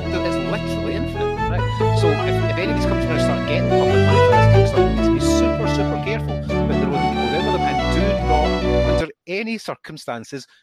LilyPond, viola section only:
\new Staff \with { instrumentName = "Viola section" } { \time 3/4 \key e \mixolydian \tempo 4 = 140 e'2 r8 gis'8 | a'8 b'8 a'8 gis'8 fis'8 e'8 | d'8 e'8 e'4 r8 fis'8 | \key d \major g'8 b'8 a'8 g'8 fis'8 e'8 |
e'4 d'4 r4 | <fis d'>8 <fis d'>8 <fis d'>8 <fis d'>8 <fis d'>8 <fis d'>8 | <fis d'>8 <fis d'>8 <fis d'>8 <fis d'>8 <fis d'>8 <fis d'>8 | }